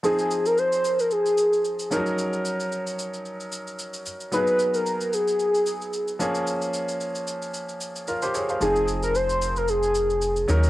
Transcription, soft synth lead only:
X:1
M:4/4
L:1/16
Q:"Swing 16ths" 1/4=112
K:Fphr
V:1 name="Soft synth lead"
A3 B c3 B A6 z2 | z16 | _c3 B3 A8 z2 | z16 |
A3 B c3 B A6 z2 |]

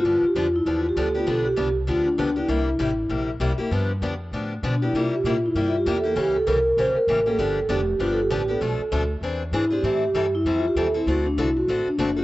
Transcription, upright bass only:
X:1
M:4/4
L:1/8
Q:"Swing" 1/4=196
K:Gmix
V:1 name="Upright bass" clef=bass
G,, z F,,2 E,,2 D,,2 | B,,,2 C,,2 D,,2 ^C,,2 | C,,2 A,,,2 _B,,,2 C,, z | G,,2 F,,2 A,,2 B,,2 |
C,2 _B,,2 G,,2 E,,2 | ^C,,2 =C,,2 ^A,,, z =A,,,2 | G,,,2 F,,,2 G,,,2 A,,,2 | B,,, z D,,2 E,,2 ^G,,2 |
A,,2 G,,2 F,,2 _E,,2 | D,,2 C,,2 A,,, z ^F,,,2 |]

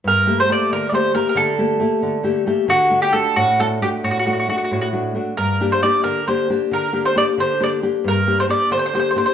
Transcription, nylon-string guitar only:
X:1
M:6/8
L:1/8
Q:3/8=90
K:Gm
V:1 name="Nylon-string guitar"
G,, [A,B,G] [A,B,G] D, [A,B,G] [A,B,G] | D, [A,B,G] [A,B,G] D, [A,B,G] [A,B,G] | D, [A,D^F] [A,DF] A,, [A,DF] [A,DF] | A,, [A,D^F] [A,DF] A,, [A,DF] [A,DF] |
G,, [B,DG] [B,DG] D, [B,DG] [B,DG] | D, [B,DG] [B,DG] D, [B,DG] [B,DG] | G,, [B,DG] [B,DG] D, [B,DG] [B,DG] |]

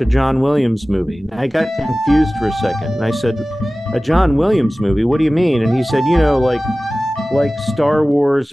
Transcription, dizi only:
X:1
M:4/4
L:1/16
Q:"Swing 16ths" 1/4=118
K:none
V:1 name="Dizi"
z12 e2 a2 | g2 g4 d4 d2 e3 z | z12 e/2 g/2 e a2 | g2 g4 a2 e6 z2 |]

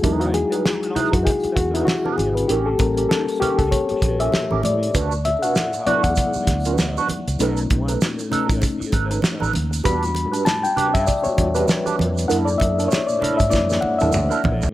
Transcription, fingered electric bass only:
X:1
M:4/4
L:1/16
Q:"Swing 16ths" 1/4=98
K:Emix
V:1 name="Fingered electric bass" clef=bass
E,,3 z4 F,, z2 E,,2 z2 G,,,2 | A,,,2 A,,,2 z3 C,, z2 _B,,,2 z A,,, A,,2 | D,,3 z4 E,, z2 D,,4 z C,, | B,,,2 B,,,2 z3 A,,, z2 G,,,2 z A,,, ^D,,2 |
E,,3 z4 =G,, z2 E,,2 z2 ^E,,2 | F,,2 F,,2 z3 G,, F,,2 z E,, D,, z ^A,,,2 |]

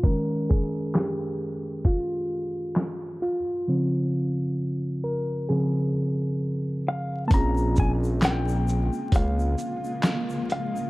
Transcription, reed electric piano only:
X:1
M:4/4
L:1/8
Q:"Swing 16ths" 1/4=66
K:Bbdor
V:1 name="Reed electric piano"
B A G2 F3 F- | F3 B A2 z2 | [B,CDFA]8 |]
V:2 name="Reed electric piano" clef=bass
[E,A,D] z6 z | [D,F,C] z3 [D,F,C] z3 | z8 |]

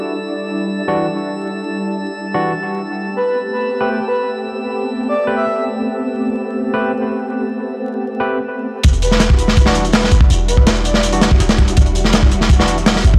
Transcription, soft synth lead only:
X:1
M:4/4
L:1/16
Q:1/4=164
K:Em
V:1 name="Soft synth lead"
z16 | z16 | z2 B2 z2 B4 G G B2 z2 | z6 z d2 z e3 z3 |
z16 | z16 | z2 B2 z2 B4 z2 B2 z2 | z2 B2 z2 d4 z6 |
z16 |]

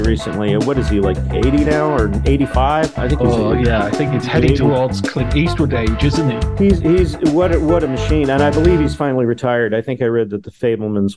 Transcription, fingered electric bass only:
X:1
M:4/4
L:1/16
Q:1/4=108
K:Dmix
V:1 name="Fingered electric bass" clef=bass
D,, z2 D, z D,, z D,, C,,2 z D,, z2 D,, ^C,, | D,, z C,, z2 C,, z D,, z D,,2 z2 D, z F,,, | G,,, z2 G,, z G,,, z G,,, =F,,,2 z G,,, z2 G,,, ^F,,, | G,,, z =F,,, z2 F,,, z G,,, z G,,,2 z G,, G,,, D,,2 |
z16 |]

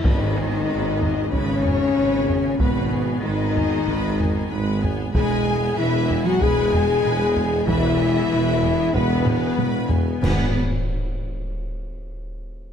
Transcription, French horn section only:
X:1
M:4/4
L:1/16
Q:1/4=94
K:G#m
V:1 name="French horn section"
D8 C8 | B,4 D8- D2 z2 | G4 E3 F G8 | E8 B,8 |
B,2 z12 z2 |]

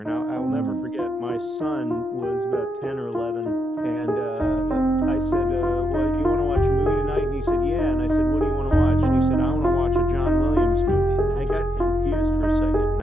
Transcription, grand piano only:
X:1
M:7/8
L:1/8
Q:1/4=97
K:Fm
V:1 name="Grand piano"
E C E F F E F | G A A F E E A | E C E F F E F | G A A F E E A |
E C E F F E F | G A A F E E A |]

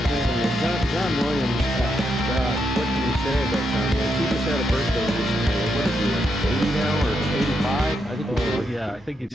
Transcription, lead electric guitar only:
X:1
M:4/4
L:1/8
Q:1/4=155
K:Cmix
V:1 name="Lead electric guitar"
f4 z4 | e2 g g2 a a2 | b a g2 e3 z | d e d2 d2 c =B- |
=B6- B z | G z2 G z4 |]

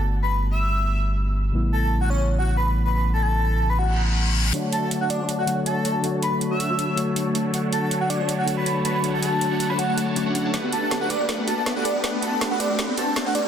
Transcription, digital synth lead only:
X:1
M:4/4
L:1/16
Q:1/4=160
K:D
V:1 name="Digital synth lead"
z2 b z2 e' e'4 z6 | z2 a a z f c z2 f z b z2 b b | z a a4- a b f f z6 | z2 a a z f d z2 f z2 a3 z |
z2 b z2 e' e'4 z6 | z2 a a z f d z2 f z b z2 b b | z a a4- a b f f z6 | z2 a a z f d z3 a a z f d z |
z2 a a z f d z3 a a z f d z |]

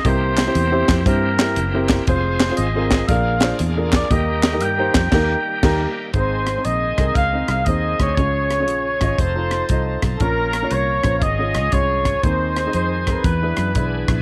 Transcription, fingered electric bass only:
X:1
M:4/4
L:1/8
Q:"Swing" 1/4=118
K:Ab
V:1 name="Fingered electric bass" clef=bass
C,,2 =E,, F,, G,,2 _G,,,2 | F,,,2 A,,,2 B,,,2 _F,,2 | E,,2 G,, F,, E,, z E,, z | A,,,2 B,,, C,, D,, C,, E,, =D,, |
D,,2 B,,, A,,, F,,,2 C,, _C,, | B,,,2 C,, B,,, A,,, D,, C,,2 | E,,2 F,,2 =E,, _G,, =B,,, _B,,, |]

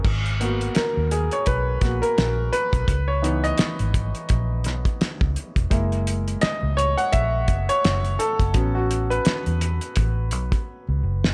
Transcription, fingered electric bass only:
X:1
M:4/4
L:1/16
Q:"Swing 16ths" 1/4=85
K:G#m
V:1 name="Fingered electric bass" clef=bass
G,,,4 z D,,2 z B,,,2 A,,, z A,,,2 z B,,, | C,,4 z G,,,2 z A,,,2 B,,, z2 C,, z E,,, | F,,,4 z C,,2 z A,,,2 F,,, z F,,,2 z F,,, | =A,,,4 z E,,2 z A,,,2 B,,, z2 C,, F,,,2 |]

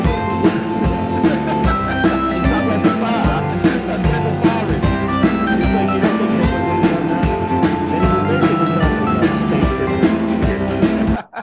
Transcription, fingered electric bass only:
X:1
M:4/4
L:1/8
Q:"Swing" 1/4=150
K:C
V:1 name="Fingered electric bass" clef=bass
F,,, A,,, A,,,2 F,,,2 D,,2 | C,,2 C,,2 G,,2 A,,2 | G,,, B,,, B,,,2 G,,,2 G,,,2 | C,,2 C,,2 G,,2 G,,2 |
F,,, A,,, A,,,2 F,,,2 F,,,2 | G,,,2 G,,,2 D,,2 D,,2 | C,, E,, E,,2 C,,2 C,,2 |]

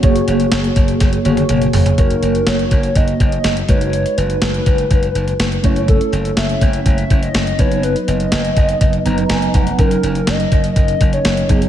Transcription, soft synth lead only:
X:1
M:4/4
L:1/16
Q:1/4=123
K:F#
V:1 name="Soft synth lead"
z16 | A4 c4 d4 d2 c2- | c2 B12 z2 | =A4 =e4 e3 d3 c2 |
B2 d12 z2 | A4 d4 d3 c3 d2 |]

